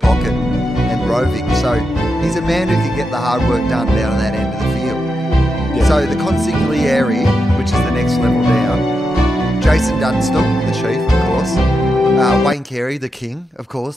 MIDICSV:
0, 0, Header, 1, 12, 480
1, 0, Start_track
1, 0, Tempo, 480000
1, 43, Time_signature, 4, 2, 24, 8
1, 12531, End_track
2, 0, Start_track
2, 0, Title_t, "Violin section"
2, 0, Program_c, 0, 48
2, 49, Note_on_c, 0, 78, 56
2, 1926, Note_off_c, 0, 78, 0
2, 1963, Note_on_c, 0, 81, 59
2, 3883, Note_off_c, 0, 81, 0
2, 3886, Note_on_c, 0, 79, 53
2, 7725, Note_off_c, 0, 79, 0
2, 7735, Note_on_c, 0, 78, 67
2, 9611, Note_off_c, 0, 78, 0
2, 9646, Note_on_c, 0, 81, 63
2, 11526, Note_off_c, 0, 81, 0
2, 11572, Note_on_c, 0, 79, 68
2, 12531, Note_off_c, 0, 79, 0
2, 12531, End_track
3, 0, Start_track
3, 0, Title_t, "Viola section"
3, 0, Program_c, 1, 48
3, 27, Note_on_c, 1, 71, 70
3, 258, Note_off_c, 1, 71, 0
3, 276, Note_on_c, 1, 71, 39
3, 356, Note_off_c, 1, 71, 0
3, 518, Note_on_c, 1, 71, 44
3, 598, Note_off_c, 1, 71, 0
3, 756, Note_on_c, 1, 71, 52
3, 982, Note_off_c, 1, 71, 0
3, 995, Note_on_c, 1, 71, 47
3, 1075, Note_off_c, 1, 71, 0
3, 1481, Note_on_c, 1, 71, 55
3, 1705, Note_off_c, 1, 71, 0
3, 1723, Note_on_c, 1, 71, 52
3, 1803, Note_off_c, 1, 71, 0
3, 1958, Note_on_c, 1, 72, 60
3, 2184, Note_off_c, 1, 72, 0
3, 2200, Note_on_c, 1, 72, 38
3, 2280, Note_off_c, 1, 72, 0
3, 2435, Note_on_c, 1, 72, 40
3, 2515, Note_off_c, 1, 72, 0
3, 2677, Note_on_c, 1, 72, 54
3, 2897, Note_off_c, 1, 72, 0
3, 2909, Note_on_c, 1, 72, 39
3, 2989, Note_off_c, 1, 72, 0
3, 3402, Note_on_c, 1, 72, 53
3, 3626, Note_off_c, 1, 72, 0
3, 3644, Note_on_c, 1, 72, 48
3, 3724, Note_off_c, 1, 72, 0
3, 3881, Note_on_c, 1, 72, 56
3, 4105, Note_off_c, 1, 72, 0
3, 4122, Note_on_c, 1, 72, 39
3, 4202, Note_off_c, 1, 72, 0
3, 4356, Note_on_c, 1, 72, 45
3, 4436, Note_off_c, 1, 72, 0
3, 4595, Note_on_c, 1, 72, 54
3, 4822, Note_off_c, 1, 72, 0
3, 4832, Note_on_c, 1, 72, 45
3, 4912, Note_off_c, 1, 72, 0
3, 5316, Note_on_c, 1, 72, 62
3, 5542, Note_off_c, 1, 72, 0
3, 5563, Note_on_c, 1, 72, 55
3, 5643, Note_off_c, 1, 72, 0
3, 5800, Note_on_c, 1, 71, 57
3, 6024, Note_off_c, 1, 71, 0
3, 6049, Note_on_c, 1, 71, 43
3, 6129, Note_off_c, 1, 71, 0
3, 6286, Note_on_c, 1, 71, 40
3, 6366, Note_off_c, 1, 71, 0
3, 6525, Note_on_c, 1, 71, 62
3, 6748, Note_off_c, 1, 71, 0
3, 6766, Note_on_c, 1, 71, 44
3, 6846, Note_off_c, 1, 71, 0
3, 7247, Note_on_c, 1, 71, 65
3, 7468, Note_off_c, 1, 71, 0
3, 7495, Note_on_c, 1, 71, 55
3, 7575, Note_off_c, 1, 71, 0
3, 7726, Note_on_c, 1, 74, 77
3, 7948, Note_off_c, 1, 74, 0
3, 7968, Note_on_c, 1, 74, 44
3, 8048, Note_off_c, 1, 74, 0
3, 8209, Note_on_c, 1, 74, 52
3, 8289, Note_off_c, 1, 74, 0
3, 8452, Note_on_c, 1, 74, 64
3, 8671, Note_off_c, 1, 74, 0
3, 8686, Note_on_c, 1, 74, 47
3, 8766, Note_off_c, 1, 74, 0
3, 9173, Note_on_c, 1, 74, 74
3, 9392, Note_off_c, 1, 74, 0
3, 9407, Note_on_c, 1, 74, 56
3, 9487, Note_off_c, 1, 74, 0
3, 9640, Note_on_c, 1, 72, 78
3, 9865, Note_off_c, 1, 72, 0
3, 9885, Note_on_c, 1, 72, 46
3, 9965, Note_off_c, 1, 72, 0
3, 10128, Note_on_c, 1, 72, 45
3, 10208, Note_off_c, 1, 72, 0
3, 10370, Note_on_c, 1, 72, 62
3, 10590, Note_off_c, 1, 72, 0
3, 10603, Note_on_c, 1, 72, 49
3, 10683, Note_off_c, 1, 72, 0
3, 11086, Note_on_c, 1, 72, 72
3, 11308, Note_off_c, 1, 72, 0
3, 11328, Note_on_c, 1, 72, 57
3, 11408, Note_off_c, 1, 72, 0
3, 11567, Note_on_c, 1, 72, 75
3, 11788, Note_off_c, 1, 72, 0
3, 11799, Note_on_c, 1, 72, 43
3, 11879, Note_off_c, 1, 72, 0
3, 12045, Note_on_c, 1, 72, 49
3, 12125, Note_off_c, 1, 72, 0
3, 12293, Note_on_c, 1, 72, 71
3, 12512, Note_off_c, 1, 72, 0
3, 12531, End_track
4, 0, Start_track
4, 0, Title_t, "Violin section"
4, 0, Program_c, 2, 48
4, 40, Note_on_c, 2, 66, 66
4, 265, Note_off_c, 2, 66, 0
4, 279, Note_on_c, 2, 71, 36
4, 359, Note_off_c, 2, 71, 0
4, 526, Note_on_c, 2, 74, 45
4, 606, Note_off_c, 2, 74, 0
4, 766, Note_on_c, 2, 66, 55
4, 988, Note_off_c, 2, 66, 0
4, 1012, Note_on_c, 2, 71, 44
4, 1092, Note_off_c, 2, 71, 0
4, 1493, Note_on_c, 2, 66, 66
4, 1712, Note_off_c, 2, 66, 0
4, 1730, Note_on_c, 2, 71, 44
4, 1810, Note_off_c, 2, 71, 0
4, 1967, Note_on_c, 2, 69, 59
4, 2188, Note_off_c, 2, 69, 0
4, 2213, Note_on_c, 2, 72, 43
4, 2293, Note_off_c, 2, 72, 0
4, 2451, Note_on_c, 2, 76, 46
4, 2531, Note_off_c, 2, 76, 0
4, 2680, Note_on_c, 2, 69, 52
4, 2905, Note_off_c, 2, 69, 0
4, 2922, Note_on_c, 2, 72, 42
4, 3002, Note_off_c, 2, 72, 0
4, 3400, Note_on_c, 2, 69, 53
4, 3624, Note_off_c, 2, 69, 0
4, 3635, Note_on_c, 2, 72, 53
4, 3715, Note_off_c, 2, 72, 0
4, 3876, Note_on_c, 2, 67, 52
4, 4102, Note_off_c, 2, 67, 0
4, 4122, Note_on_c, 2, 72, 42
4, 4202, Note_off_c, 2, 72, 0
4, 4360, Note_on_c, 2, 76, 41
4, 4440, Note_off_c, 2, 76, 0
4, 4606, Note_on_c, 2, 67, 59
4, 4828, Note_off_c, 2, 67, 0
4, 4854, Note_on_c, 2, 72, 48
4, 4934, Note_off_c, 2, 72, 0
4, 5318, Note_on_c, 2, 67, 57
4, 5543, Note_off_c, 2, 67, 0
4, 5559, Note_on_c, 2, 72, 44
4, 5639, Note_off_c, 2, 72, 0
4, 5800, Note_on_c, 2, 67, 55
4, 6025, Note_off_c, 2, 67, 0
4, 6040, Note_on_c, 2, 71, 51
4, 6120, Note_off_c, 2, 71, 0
4, 6283, Note_on_c, 2, 76, 48
4, 6363, Note_off_c, 2, 76, 0
4, 6531, Note_on_c, 2, 67, 57
4, 6751, Note_off_c, 2, 67, 0
4, 6771, Note_on_c, 2, 71, 47
4, 6851, Note_off_c, 2, 71, 0
4, 7248, Note_on_c, 2, 67, 76
4, 7469, Note_off_c, 2, 67, 0
4, 7488, Note_on_c, 2, 71, 55
4, 7568, Note_off_c, 2, 71, 0
4, 7721, Note_on_c, 2, 66, 64
4, 7945, Note_off_c, 2, 66, 0
4, 7960, Note_on_c, 2, 71, 46
4, 8040, Note_off_c, 2, 71, 0
4, 8204, Note_on_c, 2, 74, 41
4, 8284, Note_off_c, 2, 74, 0
4, 8442, Note_on_c, 2, 66, 63
4, 8666, Note_off_c, 2, 66, 0
4, 8673, Note_on_c, 2, 71, 54
4, 8753, Note_off_c, 2, 71, 0
4, 9162, Note_on_c, 2, 66, 74
4, 9386, Note_off_c, 2, 66, 0
4, 9395, Note_on_c, 2, 71, 55
4, 9475, Note_off_c, 2, 71, 0
4, 9640, Note_on_c, 2, 69, 67
4, 9864, Note_off_c, 2, 69, 0
4, 9870, Note_on_c, 2, 72, 45
4, 9950, Note_off_c, 2, 72, 0
4, 10114, Note_on_c, 2, 76, 50
4, 10194, Note_off_c, 2, 76, 0
4, 10362, Note_on_c, 2, 69, 75
4, 10586, Note_off_c, 2, 69, 0
4, 10602, Note_on_c, 2, 72, 60
4, 10682, Note_off_c, 2, 72, 0
4, 11091, Note_on_c, 2, 69, 81
4, 11311, Note_off_c, 2, 69, 0
4, 11326, Note_on_c, 2, 72, 51
4, 11406, Note_off_c, 2, 72, 0
4, 11565, Note_on_c, 2, 67, 67
4, 11787, Note_off_c, 2, 67, 0
4, 11816, Note_on_c, 2, 72, 44
4, 11896, Note_off_c, 2, 72, 0
4, 12046, Note_on_c, 2, 76, 47
4, 12126, Note_off_c, 2, 76, 0
4, 12281, Note_on_c, 2, 67, 74
4, 12505, Note_off_c, 2, 67, 0
4, 12531, End_track
5, 0, Start_track
5, 0, Title_t, "French horn section"
5, 0, Program_c, 3, 60
5, 34, Note_on_c, 3, 59, 70
5, 959, Note_off_c, 3, 59, 0
5, 1006, Note_on_c, 3, 66, 82
5, 1475, Note_off_c, 3, 66, 0
5, 1487, Note_on_c, 3, 64, 73
5, 1725, Note_off_c, 3, 64, 0
5, 1725, Note_on_c, 3, 62, 59
5, 1835, Note_off_c, 3, 62, 0
5, 1847, Note_on_c, 3, 62, 65
5, 1963, Note_off_c, 3, 62, 0
5, 1969, Note_on_c, 3, 64, 74
5, 2926, Note_off_c, 3, 64, 0
5, 2930, Note_on_c, 3, 60, 75
5, 3861, Note_off_c, 3, 60, 0
5, 3873, Note_on_c, 3, 60, 76
5, 4819, Note_off_c, 3, 60, 0
5, 4832, Note_on_c, 3, 67, 84
5, 5309, Note_on_c, 3, 64, 79
5, 5318, Note_off_c, 3, 67, 0
5, 5556, Note_off_c, 3, 64, 0
5, 5557, Note_on_c, 3, 62, 69
5, 5674, Note_off_c, 3, 62, 0
5, 5686, Note_on_c, 3, 62, 71
5, 5797, Note_on_c, 3, 64, 78
5, 5802, Note_off_c, 3, 62, 0
5, 6760, Note_off_c, 3, 64, 0
5, 6766, Note_on_c, 3, 59, 83
5, 7547, Note_off_c, 3, 59, 0
5, 7717, Note_on_c, 3, 59, 89
5, 8661, Note_off_c, 3, 59, 0
5, 8676, Note_on_c, 3, 66, 97
5, 9150, Note_off_c, 3, 66, 0
5, 9158, Note_on_c, 3, 64, 86
5, 9398, Note_on_c, 3, 62, 78
5, 9401, Note_off_c, 3, 64, 0
5, 9520, Note_off_c, 3, 62, 0
5, 9532, Note_on_c, 3, 62, 73
5, 9645, Note_off_c, 3, 62, 0
5, 9646, Note_on_c, 3, 60, 97
5, 10585, Note_off_c, 3, 60, 0
5, 10609, Note_on_c, 3, 67, 94
5, 11076, Note_off_c, 3, 67, 0
5, 11097, Note_on_c, 3, 66, 81
5, 11330, Note_off_c, 3, 66, 0
5, 11338, Note_on_c, 3, 64, 70
5, 11446, Note_off_c, 3, 64, 0
5, 11458, Note_on_c, 3, 64, 80
5, 11554, Note_on_c, 3, 67, 111
5, 11569, Note_off_c, 3, 64, 0
5, 12519, Note_off_c, 3, 67, 0
5, 12531, End_track
6, 0, Start_track
6, 0, Title_t, "Trombone section"
6, 0, Program_c, 4, 61
6, 38, Note_on_c, 4, 62, 58
6, 45, Note_on_c, 4, 54, 57
6, 1920, Note_off_c, 4, 62, 0
6, 1924, Note_off_c, 4, 54, 0
6, 1956, Note_on_c, 4, 60, 60
6, 1959, Note_on_c, 4, 52, 56
6, 5760, Note_off_c, 4, 60, 0
6, 5761, Note_off_c, 4, 52, 0
6, 5804, Note_on_c, 4, 55, 61
6, 5807, Note_on_c, 4, 59, 59
6, 7541, Note_off_c, 4, 55, 0
6, 7541, Note_off_c, 4, 59, 0
6, 7711, Note_on_c, 4, 54, 65
6, 7711, Note_on_c, 4, 62, 71
6, 9597, Note_off_c, 4, 54, 0
6, 9597, Note_off_c, 4, 62, 0
6, 9648, Note_on_c, 4, 60, 66
6, 9652, Note_on_c, 4, 52, 75
6, 12531, Note_off_c, 4, 52, 0
6, 12531, Note_off_c, 4, 60, 0
6, 12531, End_track
7, 0, Start_track
7, 0, Title_t, "Cello section"
7, 0, Program_c, 5, 48
7, 35, Note_on_c, 5, 52, 54
7, 485, Note_off_c, 5, 52, 0
7, 517, Note_on_c, 5, 50, 51
7, 1960, Note_off_c, 5, 50, 0
7, 1962, Note_on_c, 5, 52, 53
7, 2433, Note_off_c, 5, 52, 0
7, 2444, Note_on_c, 5, 54, 59
7, 2924, Note_off_c, 5, 54, 0
7, 2925, Note_on_c, 5, 52, 56
7, 3394, Note_off_c, 5, 52, 0
7, 3408, Note_on_c, 5, 57, 66
7, 3886, Note_off_c, 5, 57, 0
7, 3887, Note_on_c, 5, 55, 57
7, 4845, Note_off_c, 5, 55, 0
7, 4854, Note_on_c, 5, 52, 62
7, 5790, Note_off_c, 5, 52, 0
7, 5813, Note_on_c, 5, 55, 60
7, 6279, Note_off_c, 5, 55, 0
7, 6284, Note_on_c, 5, 57, 62
7, 7241, Note_on_c, 5, 55, 68
7, 7244, Note_off_c, 5, 57, 0
7, 7722, Note_off_c, 5, 55, 0
7, 7724, Note_on_c, 5, 52, 71
7, 8684, Note_off_c, 5, 52, 0
7, 8692, Note_on_c, 5, 50, 59
7, 9167, Note_off_c, 5, 50, 0
7, 9171, Note_on_c, 5, 54, 64
7, 9647, Note_off_c, 5, 54, 0
7, 9648, Note_on_c, 5, 57, 74
7, 10116, Note_off_c, 5, 57, 0
7, 10127, Note_on_c, 5, 54, 78
7, 10605, Note_off_c, 5, 54, 0
7, 10607, Note_on_c, 5, 52, 65
7, 11081, Note_on_c, 5, 54, 78
7, 11085, Note_off_c, 5, 52, 0
7, 11552, Note_off_c, 5, 54, 0
7, 11569, Note_on_c, 5, 52, 66
7, 12046, Note_off_c, 5, 52, 0
7, 12051, Note_on_c, 5, 55, 76
7, 12531, Note_off_c, 5, 55, 0
7, 12531, End_track
8, 0, Start_track
8, 0, Title_t, "Timpani"
8, 0, Program_c, 6, 47
8, 33, Note_on_c, 6, 47, 64
8, 718, Note_off_c, 6, 47, 0
8, 12531, End_track
9, 0, Start_track
9, 0, Title_t, "Double bass section"
9, 0, Program_c, 7, 48
9, 37, Note_on_c, 7, 35, 63
9, 117, Note_off_c, 7, 35, 0
9, 274, Note_on_c, 7, 35, 50
9, 354, Note_off_c, 7, 35, 0
9, 513, Note_on_c, 7, 35, 47
9, 593, Note_off_c, 7, 35, 0
9, 758, Note_on_c, 7, 35, 61
9, 838, Note_off_c, 7, 35, 0
9, 997, Note_on_c, 7, 35, 51
9, 1077, Note_off_c, 7, 35, 0
9, 1479, Note_on_c, 7, 35, 65
9, 1559, Note_off_c, 7, 35, 0
9, 1727, Note_on_c, 7, 35, 42
9, 1807, Note_off_c, 7, 35, 0
9, 1967, Note_on_c, 7, 33, 65
9, 2047, Note_off_c, 7, 33, 0
9, 2203, Note_on_c, 7, 33, 44
9, 2283, Note_off_c, 7, 33, 0
9, 2444, Note_on_c, 7, 33, 45
9, 2524, Note_off_c, 7, 33, 0
9, 2675, Note_on_c, 7, 33, 67
9, 2755, Note_off_c, 7, 33, 0
9, 2922, Note_on_c, 7, 33, 44
9, 3002, Note_off_c, 7, 33, 0
9, 3404, Note_on_c, 7, 33, 62
9, 3484, Note_off_c, 7, 33, 0
9, 3643, Note_on_c, 7, 33, 42
9, 3723, Note_off_c, 7, 33, 0
9, 3883, Note_on_c, 7, 36, 62
9, 3963, Note_off_c, 7, 36, 0
9, 4124, Note_on_c, 7, 36, 48
9, 4204, Note_off_c, 7, 36, 0
9, 4357, Note_on_c, 7, 36, 49
9, 4437, Note_off_c, 7, 36, 0
9, 4596, Note_on_c, 7, 36, 65
9, 4676, Note_off_c, 7, 36, 0
9, 4848, Note_on_c, 7, 36, 48
9, 4928, Note_off_c, 7, 36, 0
9, 5322, Note_on_c, 7, 36, 65
9, 5402, Note_off_c, 7, 36, 0
9, 5571, Note_on_c, 7, 36, 49
9, 5651, Note_off_c, 7, 36, 0
9, 5811, Note_on_c, 7, 40, 67
9, 5891, Note_off_c, 7, 40, 0
9, 6052, Note_on_c, 7, 40, 50
9, 6132, Note_off_c, 7, 40, 0
9, 6294, Note_on_c, 7, 40, 52
9, 6374, Note_off_c, 7, 40, 0
9, 6529, Note_on_c, 7, 40, 71
9, 6609, Note_off_c, 7, 40, 0
9, 6770, Note_on_c, 7, 40, 52
9, 6850, Note_off_c, 7, 40, 0
9, 7252, Note_on_c, 7, 40, 72
9, 7332, Note_off_c, 7, 40, 0
9, 7496, Note_on_c, 7, 40, 48
9, 7576, Note_off_c, 7, 40, 0
9, 7731, Note_on_c, 7, 35, 73
9, 7811, Note_off_c, 7, 35, 0
9, 7976, Note_on_c, 7, 35, 55
9, 8056, Note_off_c, 7, 35, 0
9, 8214, Note_on_c, 7, 35, 51
9, 8294, Note_off_c, 7, 35, 0
9, 8451, Note_on_c, 7, 35, 78
9, 8531, Note_off_c, 7, 35, 0
9, 8696, Note_on_c, 7, 35, 58
9, 8776, Note_off_c, 7, 35, 0
9, 9170, Note_on_c, 7, 35, 79
9, 9250, Note_off_c, 7, 35, 0
9, 9405, Note_on_c, 7, 35, 50
9, 9485, Note_off_c, 7, 35, 0
9, 9649, Note_on_c, 7, 33, 75
9, 9729, Note_off_c, 7, 33, 0
9, 9889, Note_on_c, 7, 33, 61
9, 9969, Note_off_c, 7, 33, 0
9, 10126, Note_on_c, 7, 33, 53
9, 10206, Note_off_c, 7, 33, 0
9, 10368, Note_on_c, 7, 33, 88
9, 10448, Note_off_c, 7, 33, 0
9, 10614, Note_on_c, 7, 33, 60
9, 10694, Note_off_c, 7, 33, 0
9, 11089, Note_on_c, 7, 33, 82
9, 11169, Note_off_c, 7, 33, 0
9, 11335, Note_on_c, 7, 33, 51
9, 11415, Note_off_c, 7, 33, 0
9, 11568, Note_on_c, 7, 36, 81
9, 11648, Note_off_c, 7, 36, 0
9, 11808, Note_on_c, 7, 36, 60
9, 11888, Note_off_c, 7, 36, 0
9, 12055, Note_on_c, 7, 36, 59
9, 12135, Note_off_c, 7, 36, 0
9, 12290, Note_on_c, 7, 36, 75
9, 12370, Note_off_c, 7, 36, 0
9, 12531, End_track
10, 0, Start_track
10, 0, Title_t, "Tuba"
10, 0, Program_c, 8, 58
10, 43, Note_on_c, 8, 35, 66
10, 139, Note_off_c, 8, 35, 0
10, 287, Note_on_c, 8, 35, 45
10, 382, Note_off_c, 8, 35, 0
10, 522, Note_on_c, 8, 35, 47
10, 618, Note_off_c, 8, 35, 0
10, 761, Note_on_c, 8, 35, 63
10, 858, Note_off_c, 8, 35, 0
10, 1001, Note_on_c, 8, 35, 41
10, 1098, Note_off_c, 8, 35, 0
10, 1482, Note_on_c, 8, 35, 71
10, 1578, Note_off_c, 8, 35, 0
10, 1725, Note_on_c, 8, 35, 43
10, 1820, Note_off_c, 8, 35, 0
10, 1968, Note_on_c, 8, 33, 63
10, 2063, Note_off_c, 8, 33, 0
10, 2212, Note_on_c, 8, 33, 44
10, 2306, Note_off_c, 8, 33, 0
10, 2448, Note_on_c, 8, 33, 46
10, 2543, Note_off_c, 8, 33, 0
10, 2689, Note_on_c, 8, 33, 63
10, 2784, Note_off_c, 8, 33, 0
10, 2931, Note_on_c, 8, 33, 41
10, 3026, Note_off_c, 8, 33, 0
10, 3405, Note_on_c, 8, 33, 70
10, 3501, Note_off_c, 8, 33, 0
10, 3646, Note_on_c, 8, 33, 38
10, 3742, Note_off_c, 8, 33, 0
10, 3881, Note_on_c, 8, 36, 62
10, 3977, Note_off_c, 8, 36, 0
10, 4126, Note_on_c, 8, 36, 43
10, 4221, Note_off_c, 8, 36, 0
10, 4367, Note_on_c, 8, 36, 49
10, 4462, Note_off_c, 8, 36, 0
10, 4612, Note_on_c, 8, 36, 68
10, 4706, Note_off_c, 8, 36, 0
10, 4850, Note_on_c, 8, 36, 47
10, 4945, Note_off_c, 8, 36, 0
10, 5329, Note_on_c, 8, 36, 66
10, 5424, Note_off_c, 8, 36, 0
10, 5572, Note_on_c, 8, 36, 44
10, 5666, Note_off_c, 8, 36, 0
10, 5819, Note_on_c, 8, 28, 59
10, 5912, Note_off_c, 8, 28, 0
10, 6059, Note_on_c, 8, 28, 43
10, 6152, Note_off_c, 8, 28, 0
10, 6290, Note_on_c, 8, 28, 50
10, 6384, Note_off_c, 8, 28, 0
10, 6536, Note_on_c, 8, 28, 73
10, 6629, Note_off_c, 8, 28, 0
10, 6773, Note_on_c, 8, 28, 48
10, 6867, Note_off_c, 8, 28, 0
10, 7252, Note_on_c, 8, 28, 72
10, 7346, Note_off_c, 8, 28, 0
10, 7489, Note_on_c, 8, 28, 45
10, 7584, Note_off_c, 8, 28, 0
10, 7738, Note_on_c, 8, 35, 72
10, 7831, Note_off_c, 8, 35, 0
10, 7971, Note_on_c, 8, 35, 54
10, 8066, Note_off_c, 8, 35, 0
10, 8209, Note_on_c, 8, 35, 55
10, 8304, Note_off_c, 8, 35, 0
10, 8455, Note_on_c, 8, 35, 76
10, 8549, Note_off_c, 8, 35, 0
10, 8686, Note_on_c, 8, 35, 47
10, 8782, Note_off_c, 8, 35, 0
10, 9168, Note_on_c, 8, 35, 73
10, 9263, Note_off_c, 8, 35, 0
10, 9409, Note_on_c, 8, 35, 53
10, 9504, Note_off_c, 8, 35, 0
10, 9650, Note_on_c, 8, 33, 72
10, 9745, Note_off_c, 8, 33, 0
10, 9882, Note_on_c, 8, 33, 52
10, 9978, Note_off_c, 8, 33, 0
10, 10124, Note_on_c, 8, 33, 56
10, 10220, Note_off_c, 8, 33, 0
10, 10370, Note_on_c, 8, 33, 77
10, 10464, Note_off_c, 8, 33, 0
10, 10610, Note_on_c, 8, 33, 50
10, 10705, Note_off_c, 8, 33, 0
10, 11090, Note_on_c, 8, 33, 87
10, 11185, Note_off_c, 8, 33, 0
10, 11339, Note_on_c, 8, 33, 53
10, 11432, Note_off_c, 8, 33, 0
10, 11569, Note_on_c, 8, 36, 76
10, 11664, Note_off_c, 8, 36, 0
10, 11811, Note_on_c, 8, 36, 53
10, 11906, Note_off_c, 8, 36, 0
10, 12051, Note_on_c, 8, 36, 55
10, 12145, Note_off_c, 8, 36, 0
10, 12290, Note_on_c, 8, 36, 75
10, 12385, Note_off_c, 8, 36, 0
10, 12531, End_track
11, 0, Start_track
11, 0, Title_t, "Impact"
11, 0, Program_c, 10, 103
11, 36, Note_on_c, 10, 60, 60
11, 1960, Note_off_c, 10, 60, 0
11, 12531, End_track
12, 0, Start_track
12, 0, Title_t, "Taiko and cinematic ensemble drums"
12, 39, Note_on_c, 9, 41, 83
12, 139, Note_off_c, 9, 41, 0
12, 1243, Note_on_c, 9, 43, 49
12, 1343, Note_off_c, 9, 43, 0
12, 1482, Note_on_c, 9, 41, 74
12, 1582, Note_off_c, 9, 41, 0
12, 1724, Note_on_c, 9, 43, 41
12, 1824, Note_off_c, 9, 43, 0
12, 1959, Note_on_c, 9, 41, 76
12, 2059, Note_off_c, 9, 41, 0
12, 3402, Note_on_c, 9, 41, 70
12, 3502, Note_off_c, 9, 41, 0
12, 3885, Note_on_c, 9, 41, 85
12, 3985, Note_off_c, 9, 41, 0
12, 5327, Note_on_c, 9, 41, 72
12, 5427, Note_off_c, 9, 41, 0
12, 5804, Note_on_c, 9, 41, 86
12, 5904, Note_off_c, 9, 41, 0
12, 7012, Note_on_c, 9, 48, 72
12, 7112, Note_off_c, 9, 48, 0
12, 7250, Note_on_c, 9, 45, 77
12, 7350, Note_off_c, 9, 45, 0
12, 7490, Note_on_c, 9, 43, 84
12, 7590, Note_off_c, 9, 43, 0
12, 7730, Note_on_c, 9, 41, 91
12, 7830, Note_off_c, 9, 41, 0
12, 9171, Note_on_c, 9, 41, 72
12, 9271, Note_off_c, 9, 41, 0
12, 9650, Note_on_c, 9, 41, 84
12, 9750, Note_off_c, 9, 41, 0
12, 11087, Note_on_c, 9, 41, 76
12, 11187, Note_off_c, 9, 41, 0
12, 11565, Note_on_c, 9, 41, 85
12, 11665, Note_off_c, 9, 41, 0
12, 12531, End_track
0, 0, End_of_file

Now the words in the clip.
pocket and and roving. So he's a man who can get the hard work done down at that end of the field. Yeah. So the consigliere, which is the next level down, Jason Dunstall, the chief, of course, uh, Wayne Carey, the king, of course.